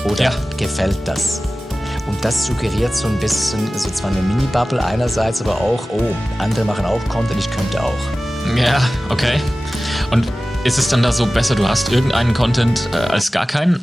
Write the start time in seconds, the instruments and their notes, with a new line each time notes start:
Already playing: fingered electric bass D2, grand piano D3 A3 D4 F#4 A4, tonewheel organ D3 A3 D4 F#4, trumpet D5
0.10 grand piano A3 D4 F#4 G#4, snare, clap, tambourine
0.18 grand piano A4
0.37 fingered electric bass D2, kick, closed hi-hat
0.52 closed hi-hat
0.63 grand piano A3 D4 F#4 A4, closed hi-hat
0.91 kick, closed hi-hat
1.06 closed hi-hat
1.16 grand piano A3 D4 F#4 G#4, snare, clap, tambourine
1.33 closed hi-hat
1.44 kick, closed hi-hat
1.59 closed hi-hat
1.70 fingered electric bass C#2, grand piano C#3 A3 C#4 E4 A4, tonewheel organ C#3 C#4 E4, trumpet A4, kick, closed hi-hat
1.86 closed hi-hat
1.97 kick, closed hi-hat
2.12 closed hi-hat
2.23 grand piano A3 C#4 E4 F#4, trumpet A4, snare, clap, tambourine
2.40 closed hi-hat
2.51 fingered electric bass C#2, kick, closed hi-hat
2.66 closed hi-hat
2.77 grand piano A3 C#4 E4 F#4, trumpet C#5, kick, closed hi-hat
3.05 closed hi-hat
3.20 closed hi-hat
3.31 grand piano A3 C#4 E4 F#4, trumpet A4, snare, clap, tambourine
3.47 closed hi-hat
3.58 trumpet G#4, closed hi-hat
3.73 closed hi-hat
3.84 fingered electric bass E1, tonewheel organ E3 B3 F#4 G#4, grand piano E3 B3 E4 F#4 G#4, kick, snare, crash
4.11 fingered electric bass E1, grand piano E3 B3 E4 F#4 G#4, kick, snare
4.38 fingered electric bass E1, grand piano B3 E4 F#4 B4, kick, snare
4.80 fingered electric bass E1, grand piano B3 E4 F#4 G#4, kick, snare
5.06 fingered electric bass E1, grand piano B3 E4 F#4 G#4, kick, snare
5.44 fingered electric bass E1, grand piano B3 E4 F#4 G#4, kick, snare, crash
5.98 fingered electric bass A1, grand piano A2 A3 C#4 E4 A4, tonewheel organ A3 C#4 E4, trumpet A4, kick, crash
6.26 kick, ride
6.42 ride
6.51 grand piano A3 C#4 E4 A4, trumpet A4, snare, clap, ride, tambourine
6.69 ride
6.78 fingered electric bass B1, grand piano A3 C#4 E4 B4, kick, ride
6.95 ride
7.05 fingered electric bass A1, grand piano A3 C#4 E4 A4, trumpet C#5, kick, ride
7.21 ride
7.33 ride
7.48 ride
7.59 fingered electric bass A1, grand piano A3 C#4 E4 B4, trumpet C#5, snare, clap, ride, tambourine
7.75 ride
7.86 fingered electric bass C#2, ride
8.02 ride
8.12 fingered electric bass D2, grand piano D3 A3 D4 E4 A4, tonewheel organ D3 D4 A4, trumpet D5, kick, ride
8.40 ride
8.56 ride
8.66 grand piano A3 D4 E4 A4, trumpet B4, snare, clap, ride, tambourine
8.83 ride
8.93 fingered electric bass E2, grand piano A3 D4 E4 A4, kick, ride
9.09 ride
9.20 fingered electric bass D2, grand piano A3 D4 E4 F#4, trumpet A4, ride
9.35 ride
9.47 kick, ride
9.62 ride
9.73 fingered electric bass D2, grand piano A3 D4 E4 G#4, snare, clap, ride, tambourine
9.79 trumpet A4, grand piano A4
10.00 fingered electric bass E1, kick, snare, ride
10.16 ride
10.27 fingered electric bass G1, grand piano G2 B3 D4 F#4 G4, tonewheel organ G3 B4 F#5, trumpet B4, kick, ride
10.43 ride
10.54 kick, ride
10.70 ride
10.80 grand piano B3 D4 F#4 A4, trumpet D5, snare, clap, ride, tambourine
10.97 ride
11.08 fingered electric bass A1, grand piano B3 D4 F#4 A4, kick, ride
11.24 ride
11.34 fingered electric bass G1, grand piano B3 D4 F#4 G4, trumpet C#5, kick, ride
11.50 ride
11.61 ride
11.76 ride
11.87 fingered electric bass G1, grand piano B3 D4 F#4 A4, trumpet B4, snare, clap, ride, tambourine
12.03 ride
12.15 fingered electric bass E1, snare, ride
12.30 ride
12.41 fingered electric bass F#1, grand piano A3 C#4 F#4 A4, tonewheel organ A3 C#4, trumpet A4, kick, ride
12.68 ride
12.84 ride
12.94 grand piano A3 C#4 F#4 G#4, trumpet B4, snare, clap, ride, tambourine
13.10 ride